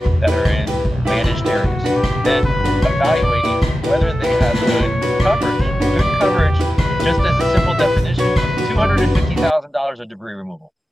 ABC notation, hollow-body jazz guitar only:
X:1
M:4/4
L:1/8
Q:"Swing" 1/4=152
K:Bm
V:1 name="Hollow-body jazz guitar"
z [EGB] z [EGB] z [EGB] z [EGB] | z [DFB] z [DFB] z [DFB] z [DFB] | z [EGB] z [EGB] z [EGB] z [EGB] | z [DFB] z [DFB] z [DFB] z [DFB] |
z [EGB] z [EGB] z [EGB] z [EGB] | z [DFB] z [DFB] z [DFB] z [DFB] |]